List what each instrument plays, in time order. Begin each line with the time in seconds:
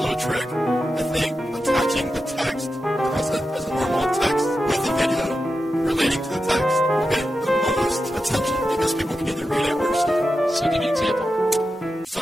Already playing: grand piano D#3 D#4 F#4, flugelhorn F#4
0.23 grand piano B2 B3 B4
0.51 grand piano D#3 D#4 E4, flugelhorn G#4
0.66 grand piano B2 B3 B4, flugelhorn F#4
0.81 grand piano D#3 D#4 E4
1.10 grand piano D#3 D#4 E4
1.38 grand piano A#2 A#3 A#4
1.53 grand piano A#2 A#3 A#4
1.67 grand piano C#3 C#4 F4, flugelhorn C5
1.81 flugelhorn A#4
1.96 grand piano C#3 C#4 D#4
2.24 grand piano C#3 C#4 D#4
2.54 grand piano C3 C4 C5
2.83 grand piano D#3 D#4 G4, flugelhorn G#4
2.97 grand piano C3 C4 C5, flugelhorn G4
3.12 grand piano D#3 D#4 G4
3.41 grand piano D#3 D#4 G4
3.70 grand piano C3 C4 C5, flugelhorn G4
3.84 grand piano C3 C4 C5, flugelhorn F4
3.99 grand piano F3 F4 A4, flugelhorn F#4
4.15 flugelhorn G4
4.27 grand piano D3 D4 F4, flugelhorn A4
4.44 flugelhorn B4
4.56 grand piano D3 D4 F4, flugelhorn G#4
4.72 flugelhorn G4
4.85 grand piano C3 C4 C5, flugelhorn E4
5.15 grand piano E3 E4 G4
5.29 grand piano C3 C4 C5
5.44 grand piano E3 E4 G4
5.73 grand piano E3 E4 G4
6.01 grand piano C#3 C#4 C#5
6.16 grand piano C#3 C#4 C#5
6.31 grand piano F#3 F#4 A#4
6.46 flugelhorn A#4
6.59 grand piano D#3 D#4 F#4, flugelhorn C5
6.88 grand piano D#3 D#4 F#4, flugelhorn G#4
7.03 flugelhorn A#4
7.17 grand piano C3 C4 C5
7.33 flugelhorn A#4
7.46 grand piano F3 F4 G#4, flugelhorn C5
7.76 grand piano F3 F4 G#4, flugelhorn G#4
7.90 grand piano C3 C4 C5, flugelhorn A#4
8.04 grand piano F3 F4 G#4
8.19 flugelhorn A#4
8.33 grand piano C#3 C#4 C#5, flugelhorn C5
8.48 grand piano C#3 C#4 C#5
8.62 flugelhorn A4
8.78 grand piano E3 E4 G4, flugelhorn A4
9.06 grand piano E3 E4 G4
9.21 grand piano E3 E4 G4
9.50 grand piano D3 D4 D5, flugelhorn G#4
9.64 flugelhorn A4
9.78 grand piano F3 F4 A4, flugelhorn C5
9.94 flugelhorn F5
10.07 grand piano F3 F4 A4, flugelhorn D#5
10.22 grand piano D3 D4 D5, flugelhorn E5
10.37 grand piano F3 F4 A4, flugelhorn D5
10.51 flugelhorn E5
10.61 grand piano E3 E4, flugelhorn F5
10.65 grand piano E5
10.71 flugelhorn E5
10.80 grand piano E3 E4 E5, flugelhorn D5
10.95 flugelhorn C5
11.08 grand piano A3 A4 C5, flugelhorn B4
11.23 flugelhorn A4
11.38 grand piano F#3 F#4 A4
11.52 grand piano F#3 F#4 A4
11.81 grand piano E3 E4 E5